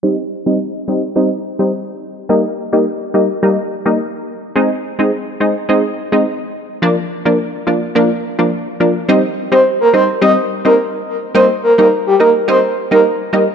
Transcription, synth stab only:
\new Staff \with { instrumentName = "Synth stab" } { \time 4/4 \key c \minor \tempo 4 = 106 <g c' ees'>16 r8 <g c' ees'>16 r8 <g c' ees'>16 r16 <g c' ees'>16 r8 <g c' ees'>16 r4 | <g bes ees'>16 r8 <g bes ees'>16 r8 <g bes ees'>16 r16 <g bes ees'>16 r8 <g bes ees'>16 r4 | <aes c' ees'>16 r8 <aes c' ees'>16 r8 <aes c' ees'>16 r16 <aes c' ees'>16 r8 <aes c' ees'>16 r4 | <f bes d'>16 r8 <f bes d'>16 r8 <f bes d'>16 r16 <f bes d'>16 r8 <f bes d'>16 r8 <f bes d'>16 r16 |
<g c' ees'>16 r8 <g c' ees'>16 r8 <g c' ees'>16 r16 <g c' ees'>16 r8 <g c' ees'>16 r4 | <g bes ees'>16 r8 <g bes ees'>16 r8 <g bes ees'>16 r16 <g bes ees'>16 r8 <g bes ees'>16 r8 <g bes ees'>16 r16 | }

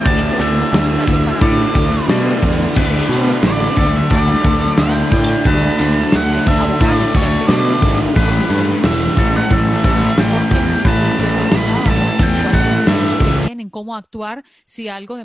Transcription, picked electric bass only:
\new Staff \with { instrumentName = "Picked electric bass" } { \clef bass \time 4/4 \key a \mixolydian \tempo 4 = 89 d,8 d,8 d,8 d,8 a,8 d,8 b,8 e,8 | d,8 b,8 a,,8 d,8 d,8 d,8 d,8 a,8 | d,8 d,8 d,8 d,8 a,8 d,8 b,8 gis,,8 | a,,8 g,8 e,,8 a,,8 a,,8 a,,8 a,,8 e,8 |
a,,8 a,,8 a,,8 a,,8 e,8 a,,8 g,8 cis,8 | }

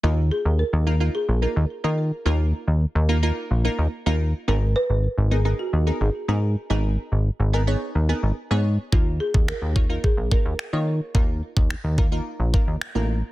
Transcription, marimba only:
\new Staff \with { instrumentName = "Marimba" } { \time 4/4 \key aes \dorian \tempo 4 = 108 f'8 aes'8 bes'4 aes'8 bes'4 r8 | r1 | bes'8 ces''4 aes'8 ges'8. aes'8. r8 | r1 |
f'8 aes'8 bes'4 aes'8 bes'4 r8 | r1 | }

